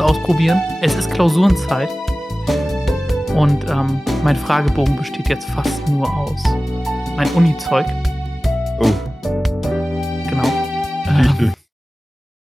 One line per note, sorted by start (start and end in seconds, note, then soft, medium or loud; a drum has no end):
0.00 0.71 A1 medium
0.00 0.65 G3 medium
0.00 0.66 C#4 medium
0.00 0.66 E4 medium
0.00 0.67 A4 medium
0.00 1.25 A4 medium
0.00 1.25 A5 medium
0.08 kick loud
0.08 closed hi-hat medium
0.08 muted conga soft
0.08 low conga medium
0.30 closed hi-hat medium
0.30 muted conga soft
0.48 1.24 F#5 loud
0.48 closed hi-hat medium
0.70 closed hi-hat soft
0.70 high conga medium
0.87 1.23 A1 medium
0.87 1.94 G3 medium
0.87 1.95 C#4 medium
0.87 1.05 E4 medium
0.87 1.96 E4 medium
0.87 1.05 G4 medium
0.87 1.96 A4 medium
0.87 1.06 C#5 medium
0.87 snare medium
0.87 closed hi-hat medium
0.87 muted conga soft
1.09 closed hi-hat soft
1.09 muted conga soft
1.28 2.46 B4 medium
1.28 2.46 B5 medium
1.28 closed hi-hat medium
1.50 1.66 C#2 medium
1.50 kick medium
1.50 closed hi-hat soft
1.68 2.44 E5 medium
1.68 closed hi-hat medium
1.68 muted conga soft
1.89 closed hi-hat soft
1.89 muted conga soft
2.08 muted fingered electric bass stroke soft
2.08 kick medium
2.08 closed hi-hat medium
2.08 high conga soft
2.30 2.46 A1 medium
2.30 closed hi-hat soft
2.47 2.66 D2 medium
2.47 3.12 F#3 medium
2.47 3.13 C4 medium
2.47 2.64 D4 medium
2.47 3.13 D4 medium
2.47 2.65 F#4 medium
2.47 3.26 A4 medium
2.47 3.13 A4 medium
2.47 2.65 C5 medium
2.47 2.85 D5 medium
2.47 3.26 A5 medium
2.47 snare medium
2.47 closed hi-hat medium
2.47 muted conga soft
2.47 high conga medium
2.69 2.85 C2 medium
2.69 closed hi-hat medium
2.69 low conga medium
2.87 3.22 F#1 medium
2.87 3.08 C5 medium
2.87 kick medium
2.87 closed hi-hat medium
2.87 high conga medium
3.08 6.02 B4 medium
3.08 kick medium
3.08 closed hi-hat medium
3.27 3.96 G1 medium
3.27 3.81 G3 medium
3.27 3.81 B3 medium
3.27 3.82 D4 medium
3.27 6.42 G4 medium
3.27 3.82 G4 medium
3.27 6.42 G5 medium
3.27 closed hi-hat medium
3.27 muted conga soft
3.27 low conga medium
3.49 closed hi-hat soft
3.49 muted conga soft
3.67 closed hi-hat medium
3.88 closed hi-hat soft
3.88 high conga medium
4.06 4.42 B1 medium
4.06 5.13 G3 medium
4.06 5.13 B3 medium
4.06 4.23 D4 medium
4.06 5.14 D4 medium
4.06 5.15 E4 medium
4.06 4.24 F#4 medium
4.06 4.24 B4 medium
4.06 snare medium
4.06 closed hi-hat medium
4.06 muted conga soft
4.28 closed hi-hat soft
4.28 high conga medium
4.46 closed hi-hat medium
4.68 4.84 G1 medium
4.68 kick medium
4.68 closed hi-hat soft
4.86 kick medium
4.86 closed hi-hat medium
5.07 closed hi-hat soft
5.07 muted conga soft
5.25 muted fingered electric bass stroke soft
5.25 kick medium
5.25 closed hi-hat medium
5.25 high conga soft
5.47 5.66 B1 medium
5.47 closed hi-hat soft
5.64 5.85 A1 medium
5.64 5.83 D4 medium
5.64 5.83 F#4 medium
5.64 5.83 B4 medium
5.64 snare loud
5.64 closed hi-hat medium
5.64 high conga medium
5.87 closed hi-hat medium
5.87 low conga medium
6.05 6.24 G1 medium
6.05 6.47 B5 medium
6.05 closed hi-hat medium
6.05 high conga medium
6.27 6.43 F#1 medium
6.27 closed hi-hat medium
6.44 7.61 B1 medium
6.44 7.52 F#3 medium
6.44 7.52 B3 medium
6.44 7.52 D4 medium
6.44 9.20 F#4 medium
6.44 7.53 A4 medium
6.44 9.20 F#5 medium
6.44 6.54 A5 medium
6.44 kick loud
6.44 closed hi-hat medium
6.44 muted conga soft
6.44 low conga medium
6.67 closed hi-hat soft
6.67 muted conga soft
6.85 7.68 A5 medium
6.85 closed hi-hat medium
7.06 closed hi-hat soft
7.06 high conga medium
7.24 7.42 D4 medium
7.24 7.42 A4 medium
7.24 7.42 B4 medium
7.24 snare loud
7.24 closed hi-hat medium
7.24 muted conga soft
7.46 closed hi-hat soft
7.46 muted conga soft
7.65 8.48 F#5 loud
7.65 muted fingered electric bass stroke soft
7.65 closed hi-hat medium
7.86 8.36 C#2 medium
7.86 closed hi-hat soft
8.05 kick medium
8.05 closed hi-hat medium
8.05 muted conga soft
8.26 muted conga soft
8.44 9.13 B1 medium
8.44 9.21 E5 medium
8.44 kick medium
8.44 closed hi-hat medium
8.44 high conga soft
8.66 closed hi-hat soft
8.83 9.00 D4 medium
8.83 9.01 A4 medium
8.83 9.01 B4 medium
8.83 snare loud
8.83 closed hi-hat medium
8.83 high conga medium
9.06 low conga medium
9.23 9.66 F#1 medium
9.23 9.51 F#3 medium
9.23 9.51 B3 medium
9.23 9.52 D4 medium
9.23 9.52 A4 medium
9.23 9.62 D5 medium
9.23 closed hi-hat medium
9.23 high conga medium
9.45 kick medium
9.45 closed hi-hat medium
9.62 10.80 E2 medium
9.62 10.70 E3 medium
9.62 10.70 B3 medium
9.62 10.70 D4 medium
9.62 9.72 F#4 medium
9.62 11.54 G4 medium
9.62 11.54 D5 medium
9.62 11.54 G5 loud
9.62 closed hi-hat medium
9.62 muted conga soft
9.62 low conga medium
9.71 10.74 G4 medium
10.03 closed hi-hat medium
10.25 closed hi-hat soft
10.25 high conga medium
10.42 10.60 D4 medium
10.42 10.60 G4 medium
10.42 10.60 B4 medium
10.42 snare loud
10.42 closed hi-hat medium
10.64 closed hi-hat soft
10.64 muted conga soft
10.84 muted fingered electric bass stroke soft
10.84 closed hi-hat soft
11.05 11.54 F#2 medium
11.05 closed hi-hat soft
11.23 kick medium
11.23 closed hi-hat medium
11.23 muted conga soft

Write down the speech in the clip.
ausprobieren. Es ist Klausurenzeit. Und ähm, mein Fragebogen besteht jetzt fast nur aus mein Uni-Zeug. Oh, Genau. Ähm,